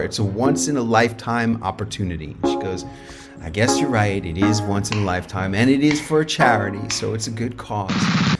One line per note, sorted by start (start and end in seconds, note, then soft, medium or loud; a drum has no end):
0.45 2.40 C4 medium
0.45 2.40 F4 medium
0.45 2.40 G#4 medium
2.44 3.65 C#4 medium
2.44 3.66 F4 medium
2.44 3.66 G#4 medium
3.68 4.42 C#4 medium
3.68 4.42 F4 medium
3.68 4.42 G#4 medium
4.42 6.36 A#3 medium
4.42 6.37 D#4 medium
4.42 6.37 G#4 medium
4.92 finger snap loud
5.91 finger snap loud
6.40 8.35 A#3 medium
6.40 8.35 C#4 medium
6.40 8.35 F4 medium
6.91 finger snap loud
7.89 snare medium
7.96 snare medium
8.02 snare medium
8.08 snare medium
8.14 snare medium
8.20 snare medium
8.27 snare medium